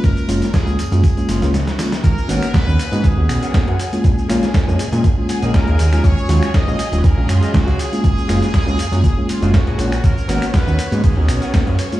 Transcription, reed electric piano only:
X:1
M:4/4
L:1/16
Q:"Swing 16ths" 1/4=120
K:G#dor
V:1 name="Reed electric piano"
[G,A,CE]2 [G,A,CE] z2 [G,A,CE] z [G,A,CE] z [G,A,CE]2 [G,A,CE] z2 [G,A,CE] z | z2 [A,B,CF] z2 [A,B,CF] z [A,B,CF] z [B,CF]3 [A,B,CF] z2 [G,A,CE]- | [G,A,CE]2 [G,A,CE] z2 [G,A,CE] z [G,A,CE] z [G,A,CE]3 [G,A,CE] z2 [F,G,CE]- | [F,G,CE]2 [F,G,CE] z2 [F,G,CE] z [F,G,CE] z [F,G,Ce]3 [F,G,CE] z2 [G,A,CE]- |
[G,A,CE]2 [G,A,CE] z2 [G,A,CE] z [G,A,CE] z [G,A,CE]2 [G,A,CE] z2 [G,A,CE] z | z2 [A,B,CF] z2 [A,B,CF] z [A,B,CF] z [B,CF]3 [A,B,CF] z2 [G,A,CE] |]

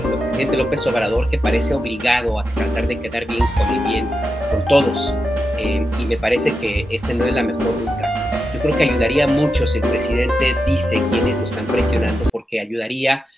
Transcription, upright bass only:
X:1
M:4/4
L:1/8
Q:"Swing" 1/4=214
K:Cm
V:1 name="Upright bass" clef=bass
C,,2 B,,,2 G,,,2 =B,,,2 | C,,4 E,,3 z | C,,4 E,,3 z | F,,3 E,, C,,4 |
F,,4 C,,4 | C,,4 E,,3 =B,,, | G,,2 D,,2 E,,2 G,,,2 | A,,,2- (3A,,, C,, G,,, C,,2- (3C,, E,, D,, |
G,,,3 z D,,3 z | C,,4 F,,4 | G,,3 D,, D,,4 |]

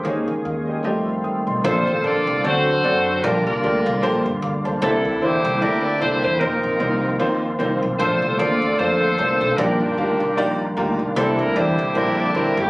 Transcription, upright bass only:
X:1
M:4/4
L:1/8
Q:"Swing" 1/4=151
K:Fm
V:1 name="Upright bass" clef=bass
E,, D,, E,,2 F,,2 E,, _C,, | [K:Bb] B,,, A,,, B,,, C,, D,,2 ^F,,2 | B,,, C,, D,, C,, B,,, G,,, D,, _D,, | C,, D,, =E,, C,, D,,2 C,, E,, |
F,,, B,,, C,,2 E,,2 C,, _C,, | B,,, C,, E,, D,, F,,2 C,, _C,, | B,,, F,, D,, C,, B,,,2 D,, C,, | C,, D,, =E,, C,, B,,,2 G,,, _G,,, |]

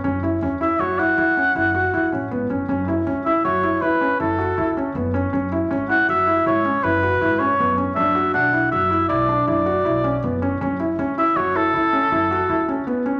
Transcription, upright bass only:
X:1
M:7/4
L:1/8
Q:1/4=159
K:F#m
V:1 name="Upright bass" clef=bass
F,,,2 E,,2 F,,,2 E,,2 F,,,2 E,, A,,, G,,, F,,, | F,,,2 C,,2 F,,,2 C,,2 F,,,2 C,,2 F,,,2 | F,,,2 G,,,2 F,,,2 G,,,2 F,,,2 G,,,2 F,,,2 | F,,,2 B,,,2 F,,,2 B,,,2 F,,,2 B,,,2 F,,,2 |
F,,,2 C,,2 F,,,2 C,,2 F,,,2 C,,2 z2 |]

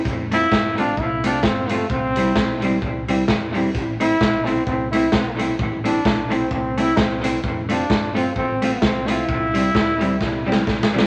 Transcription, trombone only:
X:1
M:4/4
L:1/16
Q:"Swing" 1/4=130
K:Am
V:1 name="Trombone"
z2 E4 D2 E2 D2 C2 A,2 | C8 z8 | z2 E4 C2 C2 E2 C2 z2 | z2 D4 C2 C2 E2 C2 z2 |
z2 D4 C2 C3 B, C2 E2- | E12 z4 |]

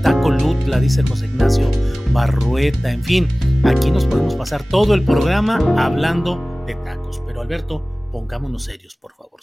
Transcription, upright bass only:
X:1
M:4/4
L:1/8
Q:"Swing" 1/4=170
K:Fm
V:1 name="Upright bass" clef=bass
B,,,4 C,,2 A,,,2 | G,,,3 z C,,4 | B,,,2 B,,,2 C,,4 | G,,,3 =B,,, C,,3 z |
F,,,8- | F,,,8 |]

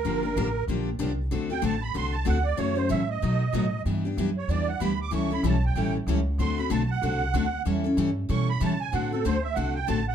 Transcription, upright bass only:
X:1
M:4/4
L:1/8
Q:"Swing" 1/4=189
K:Dmix
V:1 name="Upright bass" clef=bass
G,,,2 A,,,2 _B,,,2 C,,2 | D,,2 A,,,2 C,,2 D,,2 | F,,2 A,,2 B,,2 A,,2 | G,,2 F,,2 E,,2 D,,2 |
^C,,2 B,,,2 A,,,2 C,,2 | D,,2 B,,,2 C,,2 D,,2 | E,,2 G,,2 B,,2 ^C,2 | A,,2 D,,2 C,,2 A,,,2 |]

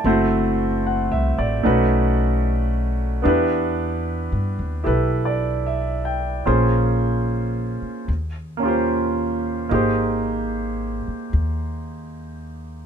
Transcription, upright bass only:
X:1
M:4/4
L:1/8
Q:"Swing" 1/4=75
K:Ephr
V:1 name="Upright bass" clef=bass
^F,,,2- (3F,,, C,, A,,, B,,,4 | E,,2- (3E,, G,, _E,, B,,,4 | _B,,,3 z _E,,4 | _A,,,3 z _E,,4 |]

